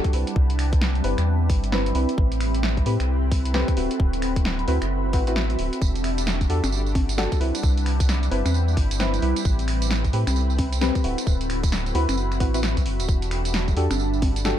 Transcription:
Already playing: G3 D4 F#4 G4 A4 F#5 A5
0.04 kick, closed hi-hat
0.13 C2 C4 E4 B4, open hi-hat
0.27 closed hi-hat
0.36 C2, kick
0.50 closed hi-hat
0.59 B5, finger snap, open hi-hat
0.73 kick, closed hi-hat
0.81 snare
0.95 E5, closed hi-hat
1.04 G1 C4 E4 B4, open hi-hat
1.18 E2, finger snap, closed hi-hat
1.50 G1, kick, open hi-hat
1.64 closed hi-hat
1.72 C4 E4 B4, snare
1.86 closed hi-hat
1.95 C2 C4 E4 B4, open hi-hat
2.09 closed hi-hat
2.18 A1 C4 G4 B4, kick
2.32 closed hi-hat
2.39 G5, finger snap, open hi-hat
2.55 closed hi-hat
2.60 A4, snare
2.77 kick, closed hi-hat
2.86 A2 C4 G4 B4, open hi-hat
3.00 C2, finger snap, closed hi-hat
3.31 kick, open hi-hat
3.45 closed hi-hat
3.54 C4 G4 B4, snare
3.68 kick, closed hi-hat
3.77 D1 C4 E4 F#4 B4, open hi-hat
3.91 closed hi-hat
4.00 D1, kick
4.10 F#4, closed hi-hat
4.20 E5, finger snap, open hi-hat
4.36 kick, closed hi-hat
4.45 snare
4.59 closed hi-hat
4.68 D2 C4 E4 F#4 B4, open hi-hat
4.82 F#1, finger snap, closed hi-hat
5.13 A1 C4 E4 F#4 B4, kick, open hi-hat
5.27 C4 E4 F#4 B4, closed hi-hat
5.36 snare
5.50 closed hi-hat
5.59 D1, open hi-hat
5.73 closed hi-hat
5.81 E1 D4 G4 A4, kick, tambourine
5.95 closed hi-hat, tambourine
6.04 finger snap, open hi-hat
6.18 closed hi-hat, tambourine
6.25 G3, snare, tambourine
6.41 kick, closed hi-hat, tambourine
6.50 E2 D4 F#4 G4 A4, open hi-hat
6.54 F#5 A5
6.64 G1, finger snap, closed hi-hat, tambourine, high conga
6.72 tambourine
6.86 tambourine
6.95 kick, open hi-hat, high conga
7.09 closed hi-hat, tambourine
7.18 D4 F#4 G4 A4, snare, tambourine
7.32 kick, closed hi-hat, tambourine
7.40 C2 C4 E4 G4 B4, open hi-hat
7.55 closed hi-hat, tambourine
7.63 C2, kick, tambourine
7.68 E5
7.77 closed hi-hat, tambourine
7.86 finger snap, open hi-hat
8.00 kick, closed hi-hat, tambourine
8.09 B5, snare, tambourine
8.23 closed hi-hat, tambourine
8.31 G1 C4 E4 B4, open hi-hat
8.45 E2, finger snap, closed hi-hat, tambourine, high conga
8.54 tambourine
8.68 tambourine
8.77 G1, kick, open hi-hat
8.91 closed hi-hat, tambourine
8.99 C4 E4 B4, snare, tambourine
9.14 closed hi-hat, tambourine
9.22 C2 C4 E4 B4, open hi-hat
9.36 closed hi-hat, tambourine
9.45 A1 C4, kick, tambourine
9.59 closed hi-hat, tambourine
9.68 finger snap, open hi-hat
9.76 G5
9.82 closed hi-hat, tambourine
9.86 A4
9.91 snare, tambourine
10.04 kick, closed hi-hat, tambourine
10.13 A2 C4 G4 B4, open hi-hat
10.27 C2, finger snap, closed hi-hat, tambourine, high conga
10.36 tambourine
10.50 tambourine
10.58 kick, open hi-hat, high conga
10.73 closed hi-hat, tambourine
10.81 C4 G4 B4, snare, tambourine
10.95 kick, closed hi-hat, tambourine
11.04 D1 C4 E4 F#4 B4, open hi-hat
11.18 F#4, closed hi-hat, tambourine
11.27 D1, kick, tambourine
11.41 closed hi-hat, tambourine
11.50 finger snap, open hi-hat
11.63 kick, closed hi-hat, tambourine
11.72 snare, tambourine
11.78 E5
11.86 closed hi-hat, tambourine
11.95 D2 C4 E4 F#4 B4, open hi-hat
12.09 F#1, finger snap, closed hi-hat, tambourine, high conga
12.18 tambourine
12.32 finger snap, closed hi-hat, tambourine
12.40 A1 C4 E4 F#4 B4, kick, open hi-hat
12.54 C4 E4 F#4 B4, closed hi-hat, tambourine
12.63 snare, tambourine
12.77 C2, kick, closed hi-hat, tambourine
12.86 F#1, open hi-hat
13.00 D1, closed hi-hat, tambourine
13.08 E1 D4 G4 A4, kick, tambourine
13.22 closed hi-hat, tambourine
13.31 G3, finger snap, open hi-hat
13.45 closed hi-hat, tambourine
13.54 snare, tambourine
13.68 kick, closed hi-hat, tambourine
13.77 E2 D4 F#4 G4 A4, open hi-hat
13.81 F#5 A5
13.91 G1, finger snap, closed hi-hat, tambourine, high conga
14.00 tambourine
14.14 tambourine
14.22 kick, open hi-hat, high conga
14.36 closed hi-hat, tambourine
14.45 D4 F#4 G4 A4, snare, tambourine

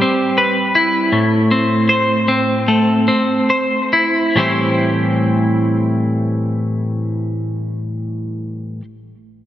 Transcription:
Already playing: G3 E4 B4
0.02 C4
0.38 B4
0.75 E4
1.12 A2
1.51 C4
1.89 C5
2.28 C4
2.68 A3
3.08 C4
3.50 C5
3.93 E4
4.36 A2 E3 G3 C4 E4
4.40 C5

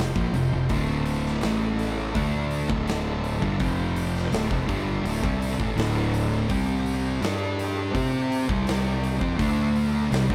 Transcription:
Already playing: F1 F4 C5 G5
0.00 snare
0.15 A#1 A#2 F3, kick
0.34 F1 F2 C3, open hi-hat
0.52 F1 F2 C3
0.69 D1 D2 A2 D3 D4 A4 E5, kick, open hi-hat
1.06 open hi-hat
1.26 snare
1.41 A1 A2 E3 A3 E4, snare, open hi-hat
1.79 snare, open hi-hat
2.13 D2 D3 A3 D4 E5, kick, open hi-hat
2.51 open hi-hat
2.69 D1 D2 A2 D3, kick
2.88 snare, open hi-hat
3.24 open hi-hat
3.42 G1 G2 D3, kick
3.60 F1 F2 C3 F3 F4 C5 G5, kick, open hi-hat
3.96 open hi-hat
4.16 snare
4.32 D1 D2 A2 D4 A4 E5, snare, open hi-hat
4.50 F1 F2 C3, kick
4.68 G1 G2 D3 G3, kick, open hi-hat
5.04 D1 D2 A2, open hi-hat
5.23 C2 C3 G3 C4, kick
5.42 open hi-hat
5.59 A1 A2 E3, kick
5.76 D1 D2 A2 D3, open hi-hat
5.80 snare
6.14 open hi-hat
6.49 C2 C3 G3 C4 G4 D5, kick, open hi-hat
6.86 open hi-hat
7.21 G2 G3 D4 G4, snare, open hi-hat
7.26 G3 A4
7.59 snare, open hi-hat
7.94 C3 C4 G4 C5 D5, kick, open hi-hat
8.32 open hi-hat
8.48 C2 C3 G3 C4, kick
8.67 snare, open hi-hat
9.03 open hi-hat
9.20 F2 F3 C4, kick
9.38 D2 D3 A3 D4 A4 E5, kick, open hi-hat
9.76 open hi-hat
10.11 C2 C3 G3 C4 G4 D5, snare, open hi-hat
10.28 D2 D3 A3, kick

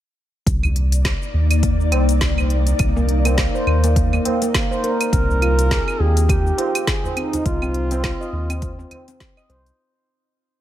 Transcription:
0.45 C2 A#3 D#4 D5, kick, closed hi-hat, shaker
0.63 tabla ge, claves, shaker
0.76 closed hi-hat
0.92 closed hi-hat, shaker
1.05 kick, snare, closed hi-hat, claves, shaker
1.22 shaker
1.34 D#2
1.51 closed hi-hat, claves, shaker
1.63 kick, closed hi-hat, shaker
1.81 shaker
1.92 C2, closed hi-hat, tabla na, tabla tin, claves
2.09 closed hi-hat, shaker
2.21 kick, snare, closed hi-hat, shaker
2.37 tabla na, tabla ge, claves, shaker
2.50 closed hi-hat
2.67 closed hi-hat, tabla ge, shaker
2.79 C2, kick, closed hi-hat, claves, shaker
2.96 A#3, tabla ge, shaker
3.09 closed hi-hat
3.25 A#3, closed hi-hat, tabla na, claves, shaker
3.38 kick, snare, closed hi-hat, shaker
3.55 C5, shaker
3.66 D#2, claves
3.84 A#3, closed hi-hat, shaker
3.96 kick, closed hi-hat, shaker
4.13 A#3, claves, shaker
4.25 closed hi-hat, tabla na, tabla tin, tabla ge
4.42 A#3, closed hi-hat, shaker
4.54 kick, snare, closed hi-hat, tabla tin, claves, shaker
4.71 C5, shaker
4.84 A#4, closed hi-hat, tabla tin
5.00 closed hi-hat, tabla tin, claves, shaker
5.13 C2 C4 A#4, kick, closed hi-hat, shaker
5.29 tabla ge, shaker
5.42 F4, closed hi-hat, claves
5.59 closed hi-hat, shaker
5.71 G#4, kick, snare, closed hi-hat, shaker
5.88 claves, shaker
6.00 D#2 G4 G#4
6.17 closed hi-hat, shaker
6.23 G#4
6.29 G4, kick, closed hi-hat, claves, shaker
6.47 shaker
6.58 F4, closed hi-hat, tabla na, tabla tin
6.75 closed hi-hat, claves, shaker
6.87 G#4, kick, snare, closed hi-hat, shaker
7.04 tabla na, tabla ge, shaker
7.16 C4 D#4, closed hi-hat, claves
7.33 D#4, closed hi-hat, tabla ge, shaker
7.46 C2 F4, kick, closed hi-hat, shaker
7.62 C4, tabla ge, claves, shaker
7.74 closed hi-hat
7.91 C4, closed hi-hat, tabla na, shaker
8.04 kick, snare, closed hi-hat, claves, shaker
8.21 D#5, shaker
8.32 D#2
8.50 C4, closed hi-hat, claves, shaker
8.62 kick, closed hi-hat, shaker
8.79 C4, shaker
8.91 closed hi-hat, tabla na, tabla tin, tabla ge, claves
9.08 C4, closed hi-hat, shaker
9.20 kick, snare, closed hi-hat, shaker
9.37 D#5, claves, shaker
9.49 C2 C5, closed hi-hat, tabla tin
9.66 closed hi-hat, shaker

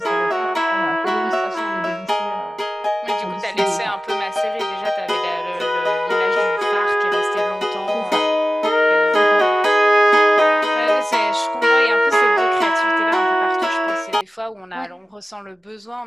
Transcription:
0.05 E4 G#4 A#4 C#5 E5
0.30 F#4 A#4 C#5 E5
0.55 E4 A#4 C#5 E5
1.04 E4 F#4 A#4 C#5 E5
1.33 A#4 C#5 E5
1.48 F#4
1.54 E4 A#4 C#5 E5
1.84 A#4 C#5 E5
2.08 G#4 A#4 D#5 G#5
2.58 G#4 A#4 D#5 G#5
2.84 A#4 D#5 G#5
3.08 G#4 A#4 D#5 G#5
3.58 G4 A#4 D#5 G5
4.08 G4 A#4 D#5 G5
4.36 A#4 D#5 G5
4.59 G4 A#4 D#5 G5
4.85 A#4 D#5 G5
5.08 F#4 G#4 B4 D#5
5.58 F#4 G#4 B4 D#5
5.85 G#4 B4 D#5
6.09 F#4 G#4 A#4 B4 D#5
6.36 G#4 B4 D#5
6.58 F#4 G#4
6.62 G#4 B4 D#5
7.12 F#4 G#4 B4 D#5
7.37 G#4 B4 D#5
7.61 F#4 G#4 B4 D#5
7.88 G#4 B4 D#5
8.12 D#4 G#4 B4 D#5
8.63 D#4 G#4 A#4 D#5
9.14 D#4 G#4 B4 D#5
9.39 F#4 G#4 B4 D#5
9.64 D#4 G#4 B4 D#5
10.12 D#4 G#4 B4 D#5
10.38 D#4 G#4 B4 D#5
10.62 D#4 G#4 B4 D#5
10.88 G#4 B4 D#5
11.12 E4 A#4 C#5 E5
11.62 E4 A#4 C#5 E5
11.88 A#4
12.11 E4 G#4 A#4 C#5 E5
12.37 F#4 A#4 C#5 E5
12.60 E4 A#4 C#5 E5
13.12 E4 F#4 A#4 C#5 E5
13.62 E4 A#4 C#5 E5
13.88 A#4 C#5 E5
14.13 G#4 A#4 D#5 G#5

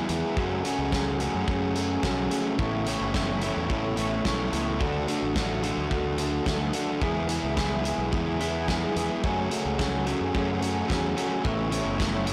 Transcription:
Already playing: E4
0.08 E2 E3 G#3 B3 E4 G#4, closed hi-hat
0.36 F#2 F#3 A3 C#4 F#4 G#4, kick
0.63 F#3 A3 C#4 F#4 G#4, closed hi-hat
0.79 C#2
0.92 F#3 A3 C#4 F#4 G#4, kick, snare
1.20 F#3 A3 C#4 F#4 G#4, closed hi-hat
1.34 F#2
1.47 F#2 F#3 A3 C#4 F#4 G#4, kick
1.75 F#3 A3 C#4 F#4 G#4, closed hi-hat
2.03 B1 F#3 A3 C#4 F#4 G#4, kick, snare
2.30 F#3 A3 C#4 F#4 G#4, closed hi-hat
2.58 A1 A2 E3 A3 B3 C#4 E4 A4 C#5, kick
2.86 A2 E3 A3 B3 C#4 E4 A4 C#5, closed hi-hat
3.01 F#1
3.14 A2 E3 A3 B3 C#4 E4 A4 C#5, kick, snare
3.41 A2 E3 A3 B3 C#4 E4 A4 C#5, closed hi-hat
3.57 E2
3.69 A1 A2 E3 A3 B3 C#4 E4 A4 C#5, kick
3.96 A1 A2 E3 A3 B3 C#4 E4 A4 C#5, closed hi-hat
4.24 B1 A2 E3 A3 B3 C#4 E4 A4 C#5, kick, snare
4.52 C#2 A2 E3 A3 B3 C#4 E4 A4 C#5, closed hi-hat
4.80 D2 D3 F#3 A3 D4 F#4 A4, kick
5.08 D3 F#3 A3 D4 F#4 A4, closed hi-hat
5.22 A1
5.36 D3 F#3 A3 D4 F#4 A4, kick, snare
5.63 D3 F#3 A3 D4 F#4 A4, closed hi-hat
5.78 D2
5.91 D2 D3 F#3 A3 D4 F#4 A4, kick
6.18 D3 F#3 A3 D4 F#4 A4, closed hi-hat
6.46 D2 D3 F#3 A3 D4 F#4 A4, kick, snare
6.73 D3 F#3 A3 D4 F#4 A4, closed hi-hat
7.01 E2 E3 G#3 B3 E4 G#4, kick
7.29 E3 G#3 B3 E4 G#4, closed hi-hat
7.44 C#2
7.57 E3 G#3 B3 E4 G#4, kick, snare
7.84 E3 G#3 B3 E4 G#4, closed hi-hat
7.98 B1
8.12 E2 E3 G#3 B3 E4 G#4, kick
8.40 E3 G#3 B3 E4 G#4, closed hi-hat
8.68 E3 G#3 B3 E4 G#4, kick, snare
8.95 E2 E3 G#3 B3 E4 G#4, closed hi-hat
9.23 F#2 F#3 A3 C#4 F#4 G#4, kick
9.50 F#3 A3 C#4 F#4 G#4, closed hi-hat
9.65 C#2
9.77 F#3 A3 C#4 F#4 G#4, kick, snare
10.05 F#3 A3 C#4 F#4 G#4, closed hi-hat
10.21 F#2
10.34 F#2 F#3 A3 C#4 F#4 G#4, kick
10.62 F#3 A3 C#4 F#4 G#4, closed hi-hat
10.89 E2 F#3 A3 C#4 F#4 G#4, kick, snare
11.17 F#3 A3 C#4 F#4 G#4, closed hi-hat
11.43 A1 A2 E3 A3 B3 C#4 E4 A4 C#5, kick
11.71 A2 E3 A3 B3 C#4 E4 A4 C#5, closed hi-hat
11.85 F#1
11.97 A2 E3 A3 B3 C#4 E4 A4 C#5, kick, snare
12.25 A2 E3 A3 B3 C#4 E4 A4 C#5, closed hi-hat

